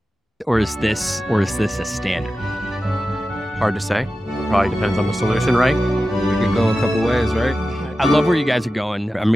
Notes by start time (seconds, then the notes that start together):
0.53 D2 D4 F#4 A4 A5
0.77 D2 D4 F#4 A5
0.89 B4
1.01 F#1 F#2 C#4 F#4 C#5 A5
1.24 F#1 F#2 C#4 F#4 A5
1.47 B1 B2 B3 F#4 D5 B5
1.70 B1 B2 B3 F#4 B5
1.93 B1 B2 B3 F#4 B5
2.15 B1 B2 B3 F#4 B5
2.37 G1 G2 D4 G4 B4 B5
2.61 G1 G2 D4 G4 B5
2.72 D5
2.82 G1 G2 C#4 A4 E5 A5
3.05 G1 G2 C#4 A4 A5
3.29 F#1 F#2 D4 A4 F#5 A5
3.53 F#1 F#2 D4 A4 A5
3.78 F#1 F#2 D4 A4 A5
4.02 F#1 F#2 F#4 A4 A5
4.26 D2 A3 F#4 A4 D5 F#5 A5
4.38 D4 A4 A5
4.49 A3 F#4 D5 F#5
4.61 D4 A4 A5 B5
4.72 F#1 F#2 A3 F#4 A4 C#5 F#5 C#6
4.85 C#4 A4 A5
4.97 A3 F#4 C#5 F#5
5.07 C#4 A4 A5
5.18 B1 B2 F#3 D4 F#4 B4 D5 D6
5.31 B3 D4 B4 F#5
5.43 D4 F#4 D5
5.53 B3 D4 B4 F#5
5.63 B1 B2 D4 F#4 D5
5.76 B3 D4 B4 F#5
5.87 D4 F#4 D5
5.97 B3 D4 B4 F#5
6.09 G1 G2 G3 D4 G4 B4 D5 B5
6.44 C#6
6.55 A1 A2 A3 C#4 E4 A4 C#5 E6
7.04 D2 D3 A3 F#4 A4 D5 F#5 D6
7.54 F#3
7.80 E3
8.03 D2 D3 A3 F#4 A4 D5 F#5 D6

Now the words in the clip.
or is this or is this a standard? Hard to say. Probably depends on the solution, right? It could go a couple ways, right? I love where you guys are going. I'm